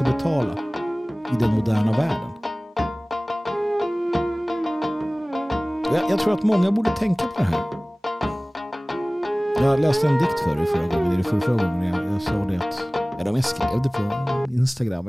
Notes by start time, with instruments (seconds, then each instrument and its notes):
Already playing: horsehead fiddle C#4
0.05 shamisen C#3 G#3, frame drum
0.40 shamisen C#3 G#3, horsehead fiddle D#4, frame drum
0.57 shamisen C#3 G#3
0.74 shamisen C#3 G#3, horsehead fiddle F4, frame drum
1.03 horsehead fiddle F4
1.09 horsehead fiddle D#4, frame drum
1.25 shamisen C#3 G#3
1.42 shamisen G#3 D#4, horsehead fiddle A#3, frame drum
1.75 shamisen G#3 D#4, frame drum
1.93 shamisen G#3 D#4
2.09 shamisen G#3 D#4, frame drum
2.44 shamisen G#3 D#4, frame drum
2.77 shamisen A#3 F4, frame drum
3.11 shamisen A#3 F4
3.28 shamisen A#3 F4, frame drum
3.45 shamisen A#3 F4, frame drum
3.50 horsehead fiddle G#4
3.80 shamisen A#3 F4, horsehead fiddle F4, frame drum
4.13 shamisen A#3 F4, frame drum
4.48 shamisen A#3 F4, horsehead fiddle D#4
4.64 shamisen A#3 F4, frame drum
4.82 shamisen A#3 F4, frame drum
5.00 frame drum
5.18 horsehead fiddle C#4
5.33 shamisen A#3 F4
5.50 shamisen A#3 F4, horsehead fiddle D#4, frame drum
5.84 shamisen A#3 F4
6.01 shamisen A#3 F4, frame drum
6.18 shamisen A#3 F4, frame drum
6.52 shamisen A#3 F4, frame drum
6.85 shamisen A#3 F4, frame drum
7.19 shamisen A#3 F4
7.36 shamisen A#3 F4, frame drum
7.53 shamisen A#3 F4, frame drum
7.72 frame drum
8.04 shamisen A#3 F4
8.21 shamisen C#3 G#3, frame drum
8.55 shamisen C#3 G#3
8.73 shamisen C#3 G#3
8.89 shamisen C#3 G#3, horsehead fiddle F4, frame drum
9.23 shamisen C#3 G#3, horsehead fiddle G#4, frame drum
9.56 shamisen C#3 G#3, frame drum
9.90 shamisen C#3 G#3, horsehead fiddle A#4
10.07 shamisen C#3 G#3, frame drum
10.23 shamisen C#3 G#3, frame drum
10.41 frame drum
10.57 horsehead fiddle G#4
10.74 shamisen C#3 G#3
10.91 shamisen D#3 A#3, horsehead fiddle F4, frame drum
11.24 shamisen D#3 A#3, horsehead fiddle D#4
11.41 shamisen D#3 A#3, frame drum
11.58 shamisen D#3 A#3, horsehead fiddle D#4, frame drum
11.93 shamisen D#3 A#3, frame drum
12.26 shamisen D#3 A#3, frame drum
12.60 shamisen D#3 A#3
12.77 shamisen D#3 A#3, frame drum
12.94 shamisen D#3 A#3, frame drum
13.12 frame drum
13.44 shamisen D#3 A#3
13.61 shamisen A#3 F4, frame drum
13.94 shamisen A#3 F4
14.10 shamisen A#3 F4, frame drum
14.27 shamisen A#3 F4, horsehead fiddle G#4, frame drum